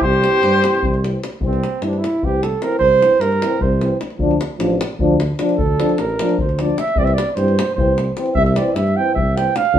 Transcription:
0.01 tuba C2, flugelhorn G4, cornet C5, davul low
0.13 davul high
0.23 euphonium E3 C4, davul high
0.43 tuba G2, davul high
0.54 davul high
0.64 euphonium E3 C4, davul high
0.75 davul high
0.83 tuba C2, davul low
0.94 davul high
1.03 euphonium E3 C4, davul high
1.24 davul high
1.32 davul high
1.41 tuba C2, euphonium E3 C4, davul low
1.46 flugelhorn C4
1.53 davul high
1.64 davul high
1.81 tuba G2, euphonium E3 C4, flugelhorn E4, davul high
1.88 flugelhorn D4
1.93 davul high
1.98 flugelhorn E4
2.04 davul high
2.21 tuba C2, euphonium E3 C4, flugelhorn G4, davul low
2.43 flugelhorn A4, davul high
2.62 euphonium E3 C4, flugelhorn A#4, davul high
2.72 davul high
2.79 tuba C2, flugelhorn C5, davul low
2.92 davul high
3.01 euphonium E3 C4, davul high
3.20 tuba G2, flugelhorn A#4, davul high
3.32 davul high
3.41 euphonium E3 C4, davul high
3.60 tuba C2, flugelhorn C5, davul low
3.80 euphonium E3 C4, davul high
4.01 davul high
4.10 davul high
4.18 tuba D2, euphonium F3 D4, davul low
4.31 davul high
4.41 davul high
4.58 tuba A1, euphonium F3 D4, davul high
4.70 davul high
4.81 davul high
4.99 tuba D2, euphonium F3 D4, davul low
5.20 davul high
5.38 euphonium F3 D4, davul high
5.49 davul high
5.57 tuba D2, flugelhorn A4, davul low
5.78 euphonium F3 D4, davul high
5.89 davul high
5.98 tuba A1, flugelhorn A#4, davul high
6.09 davul high
6.19 euphonium F3 D4, davul high
6.29 davul high
6.38 tuba D2, flugelhorn C5, davul low
6.49 davul high
6.59 euphonium F3 D4, flugelhorn D5, davul high
6.78 flugelhorn E5, davul high
6.88 davul high
6.96 tuba C2, euphonium E3 C4, flugelhorn D5, davul low
7.05 flugelhorn E5, davul high
7.14 flugelhorn D5
7.18 davul high
7.31 flugelhorn C5 D5
7.37 tuba G2, euphonium E3 C4, davul high
7.48 davul high
7.59 davul high
7.75 tuba C2, euphonium E3 C4, flugelhorn C5, davul low
7.98 davul high
8.17 euphonium E3 C4, davul high
8.26 davul high
8.34 tuba C2, flugelhorn E5, davul low
8.45 flugelhorn E5, davul high
8.56 euphonium E3 C4, flugelhorn D5, davul high
8.74 tuba G2, flugelhorn E5, davul high
8.87 davul high
8.96 euphonium E3 C4, flugelhorn G5
9.14 tuba C2, flugelhorn E5, davul low
9.36 euphonium E3 C4, flugelhorn G5, davul high
9.56 flugelhorn F5, davul high
9.65 davul high
9.73 tuba D2, euphonium F3, davul low

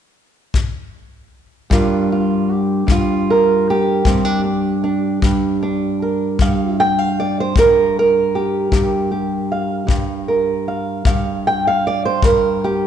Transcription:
0.54 kick
1.70 steel-string acoustic guitar G2 G3 D4 F4 A#4, kick
2.12 steel-string acoustic guitar F4
2.51 steel-string acoustic guitar G4
2.87 steel-string acoustic guitar G2, kick
2.92 steel-string acoustic guitar F4
3.30 steel-string acoustic guitar A#4
3.70 steel-string acoustic guitar G4
4.05 steel-string acoustic guitar G2 C4, kick
4.25 steel-string acoustic guitar D4
4.44 steel-string acoustic guitar D4
4.84 steel-string acoustic guitar D4
5.22 steel-string acoustic guitar G2, kick
5.63 steel-string acoustic guitar D4
6.02 steel-string acoustic guitar A#4
6.39 steel-string acoustic guitar G2 F5, kick
6.80 steel-string acoustic guitar G5
6.99 steel-string acoustic guitar F5
7.20 steel-string acoustic guitar D5
7.40 steel-string acoustic guitar C5
7.56 steel-string acoustic guitar G2 A#4, kick
7.99 steel-string acoustic guitar A#4
8.35 steel-string acoustic guitar G4
8.72 steel-string acoustic guitar G2 G4, kick
9.11 steel-string acoustic guitar G4
9.52 steel-string acoustic guitar F5
9.87 steel-string acoustic guitar G2, kick
10.28 steel-string acoustic guitar A#4
10.68 steel-string acoustic guitar F5
11.05 steel-string acoustic guitar G2 F5, kick
11.47 steel-string acoustic guitar G5
11.67 steel-string acoustic guitar F5
11.87 steel-string acoustic guitar D5
12.05 steel-string acoustic guitar C5
12.23 steel-string acoustic guitar G2 A#4, kick
12.64 steel-string acoustic guitar G4

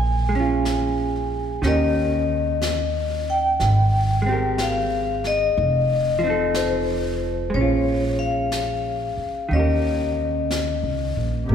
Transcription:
Already playing: upright bass A#1, vibraphone G#5
0.29 hollow-body jazz guitar G#3
0.35 hollow-body jazz guitar C#4
0.40 hollow-body jazz guitar F4
0.65 brush sweep, snare, hi-hat pedal
1.62 upright bass D#2, hollow-body jazz guitar D#3 C#4 G4, brush sweep, snare
1.67 hollow-body jazz guitar A#4, vibraphone D#5
2.62 brush sweep, snare, hi-hat pedal
3.30 vibraphone G5
3.60 upright bass G#1, brush sweep, snare
4.22 hollow-body jazz guitar G#3
4.26 hollow-body jazz guitar C4 G4
4.33 hollow-body jazz guitar A#4
4.58 vibraphone F5, brush sweep, snare, hi-hat pedal
5.24 vibraphone D#5, snare
5.56 upright bass F1, brush sweep
6.19 hollow-body jazz guitar F3
6.24 hollow-body jazz guitar C4 D#4
6.30 hollow-body jazz guitar A4
6.54 vibraphone C5, brush sweep, snare, hi-hat pedal
7.50 hollow-body jazz guitar G#3, brush sweep
7.54 upright bass A#1, hollow-body jazz guitar C#4, vibraphone C#5
7.61 hollow-body jazz guitar F4
8.19 vibraphone F5
8.52 brush sweep, snare, hi-hat pedal
9.17 muted upright bass stroke
9.49 upright bass D#2, hollow-body jazz guitar D#3, brush sweep
9.53 hollow-body jazz guitar C#4 G4, vibraphone D#5
9.59 hollow-body jazz guitar A#4
10.51 brush sweep, snare, hi-hat pedal
10.83 upright bass C#2
11.17 upright bass A#1
11.49 upright bass G#1, string section C3 A#3 G4, brush sweep

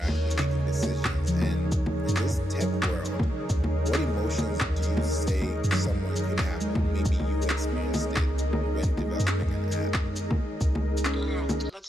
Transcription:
Already playing: 808-style bass D#2, ambient pad D#4 G#4 A#4 C#5
0.08 low bongo
0.30 shaker
0.38 synth keys C#3, clap, shaker
0.71 ambient pad D#5
0.83 low bongo, shaker
1.05 808-style bass D#2, kick, clap
1.27 synth keys F3, shaker
1.42 low bongo
1.72 kick, shaker
1.86 low bongo
2.08 808-style bass F#2, shaker
2.16 clap, shaker
2.31 kick
2.61 synth keys F#3, shaker
2.83 kick, clap
3.05 shaker
3.19 kick, low bongo
3.49 808-style bass D#2, kick, shaker
3.64 low bongo
3.86 shaker
3.94 clap, shaker
4.38 low bongo, shaker
4.60 808-style bass D#2, kick, clap
4.83 shaker
4.97 low bongo
5.27 kick, shaker
5.42 low bongo
5.64 808-style bass F#2, shaker
5.72 synth keys F#3, clap, shaker
5.86 kick
6.16 shaker
6.38 808-style bass D#2, kick, clap
6.61 synth keys G#3, shaker
6.75 kick, low bongo
6.83 808-style bass D#2
7.05 808-style bass C#2, kick, shaker
7.20 low bongo
7.42 shaker
7.50 clap, shaker
7.72 synth keys B3
7.94 low bongo, shaker
8.16 808-style bass C#2, kick, clap
8.38 shaker
8.53 low bongo
8.83 kick, shaker
8.97 low bongo
9.05 synth keys G#3
9.19 808-style bass F#2, shaker
9.27 clap, shaker
9.42 kick
9.72 shaker
9.94 kick, clap
10.16 shaker
10.31 kick, low bongo
10.61 808-style bass C#2, kick, shaker
10.75 low bongo
10.97 shaker
11.05 synth keys C#4, clap, shaker
11.49 low bongo, shaker

